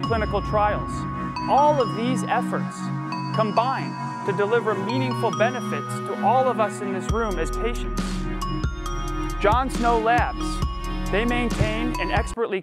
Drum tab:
HH |--------|--------|--------|--------|
SD |--------|--------|--------|--------|
BD |--------|--------|--------|--------|

HH |xxxxx-x-|xxxxx-x-|xxxxx-x-|
SD |----o---|----o---|----o---|
BD |o------o|---o--o-|o------o|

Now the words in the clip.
clinical trials. All of these efforts combine to deliver meaningful benefits to all of us in this room as patients. John Snow Labs, they maintain an expertly